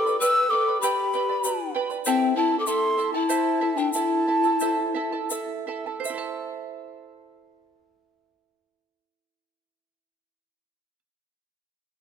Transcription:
Already playing: A4 D6
0.06 B4 D5 B5, shaker
0.20 B4 D5 G5 B5 E6, shaker
0.50 A4 B4 D5 G5 B5 D6
0.68 B4 D5 B5
0.81 G4 B4 D5 G5 B5, shaker
1.13 B4 D5 G5 B5, shaker
1.29 B4 D5 B5
1.44 B4 D5 G5 B5, shaker
1.75 B4 D5 G5 B5
1.90 B4 D5 B5, shaker
2.05 C4 E4 A4 C5 E5 G5 A5, shaker
2.36 E4 A4 E5 A5
2.51 E4 A4 A5
2.59 A4 D6
2.66 E4 A4 E5 A5 C6, shaker
2.98 E4 A4 E5 A5, shaker
3.13 E4 A4 A5
3.29 E4 A4 C5 E5 A5, shaker
3.61 E4 A4 E5 A5
3.77 D4 E4 A4 G5 A5, shaker
3.93 E4 A4 E5 A5, shaker
4.27 E4 A4 E5 A5
4.43 E4 A4 A5, shaker
4.60 E4 A4 C5 E5 A5, shaker
4.94 E4 A4 E5 A5
5.12 E4 A4 A5
5.30 E4 A4 E5 A5, shaker
5.67 E4 A4 E5 A5
5.86 E4 A4 A5
6.00 C5
6.05 E5, shaker
6.10 E4
6.14 A4 A5

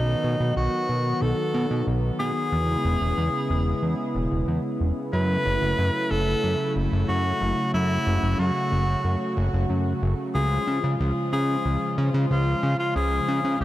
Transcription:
Already playing: B1 D#3 F#3 B3 D#4 F#4
0.24 B2
0.40 B2
0.56 B1 F#4
0.89 B2
1.22 B1 A4
1.54 B2
1.71 B2
1.87 B1
2.19 B2 G#4
2.52 E2 C#3 G#3 E4
2.85 E1
3.01 E1
3.17 E2
3.50 E1
3.82 E2
4.15 E1
4.32 E1
4.48 E2
4.80 E1
5.13 F#2 C#3 F#3 A3 E4 B4
5.46 F#1
5.62 F#1
5.78 F#2
6.11 F#1 A4
6.43 F#2
6.76 F#1
6.92 F#1
7.09 F#2 F#4
7.41 F#1
7.74 F#2 E4 F#4
8.06 F#1
8.23 F#1
8.39 F#2 F#4
8.72 F#1
9.04 F#2
9.37 F#1
9.53 F#1
9.70 F#2
10.02 F#1
10.35 C#2 C#3 F3 G#3 F4 G#4
10.67 C#3
10.84 C#3
11.00 C#2
11.33 C#3 G#4
11.65 C#2
11.98 C#3
12.14 C#3
12.30 C#2 F4
12.63 C#3
12.79 F4
12.96 C#2 G#4
13.28 C#3
13.44 C#3
13.61 C#2 G#4

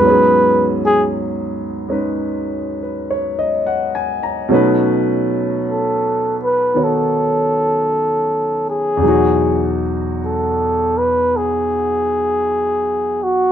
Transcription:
Already playing: B4
0.00 G#2 F#3 B3
0.07 C#4 G#4
0.86 G#4
1.88 G#3 C#4 D#4 B4
2.83 B4
3.11 C#5
3.39 D#5
3.67 F#5
3.95 G#5
4.23 A#5
4.49 B2 F#3 A3 C#4 D#4
4.54 B4
5.71 A4
6.44 B4
6.74 D#3 B3 D#4 F#4 C#5
6.84 A4
8.70 G#4
8.97 E2 B2
9.03 F#3 D#4
9.08 F#4
10.25 A4
10.98 B4
11.37 G#4
13.23 F#4

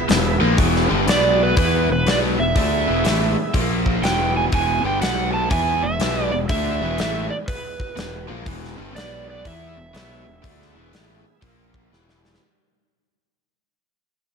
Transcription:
Already playing: B3 E4 G#4 B4 E5
0.08 E1 E2 B2, snare, open hi-hat
0.40 A#1 A#2 F3 A#3
0.57 E1 E2 B2 E3, kick, open hi-hat
0.76 snare
0.89 G1 G2 D3 G3
1.07 B1 B2 F#3 B3 F#4 B4 D5, snare, open hi-hat
1.43 B4
1.57 E2 E3 G#3 B3 E4 G#4 B4, kick, open hi-hat
1.89 E1 E2 B2 B4
2.06 B1 B2 F#3 B3 D5, snare, open hi-hat
2.38 E1 E2 B2 E5
2.56 D2 D3 A3 D4, kick, open hi-hat
2.86 E1 E2 B2 E3
3.04 A1 A2 E3 A3, snare, open hi-hat
3.53 A#1 A#2 F3 A#3 F4 A#4, kick, open hi-hat
3.86 kick
4.03 E1 E2 B2 E3 G#3 B3 E4 G#4 G5, snare, open hi-hat
4.37 G#5
4.52 E1 E2 B2 E3 G#5, kick, open hi-hat
4.83 G1 G2 D3 G3 G5
5.01 B1 B2 F#3 B3 F#4 B4 F#5, snare, open hi-hat
5.34 A5
5.50 E2 E3 G#3 B3 E4 G#4 G#5, kick, open hi-hat
5.83 E1 E2 B2 E5
5.99 B1 B2 F#3 B3, snare, open hi-hat
6.32 E1 E2 B2 D5
6.49 D2 D3 A3 D4 E5, kick, open hi-hat
6.81 E1 E2 B2 E3
6.98 A1 A2 E3 A3, snare, open hi-hat
7.30 D5
7.48 B4, kick, open hi-hat
7.80 kick
7.96 E1 E2 B2, snare, open hi-hat
8.29 A#1 A#2 F3 A#3
8.46 E1 E2 B2 E3, kick, open hi-hat
8.65 snare
8.77 G1 G2 D3 G3
8.95 B1 B2 F#3 B3 F#4 B4 D5, snare, open hi-hat
9.30 D5
9.45 E2 E3 G#3 B3 E4 G#4 E5, kick, open hi-hat
9.77 E1 E2 B2
9.93 B1 B2 F#3 B3, snare, open hi-hat
10.25 E1 E2 B2
10.42 D2 D3 A3 D4, kick, open hi-hat
10.62 snare
10.75 E1 E2 B2 E3
10.93 A1 A2 E3 A3, snare, open hi-hat
11.42 A#1 A#2 F3 A#3 F4 A#4, kick, open hi-hat
11.74 kick
11.92 E1 E2 B2 E3 G#3 B3 E4 G#4, snare
12.09 snare
12.25 snare
12.34 snare

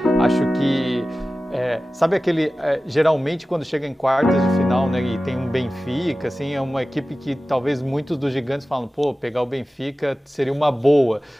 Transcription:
Already playing: F#4
0.04 F#3 B3 D#4
4.22 F#2 A#3 C#4 F#4
4.28 C#5

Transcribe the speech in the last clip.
Acho que é, sabe aquele. É, geralmente, quando chega em quartas de final né, e tem um Benfica, assim, é uma equipe que talvez muitos dos gigantes falam, pô, pegar o Benfica seria uma boa.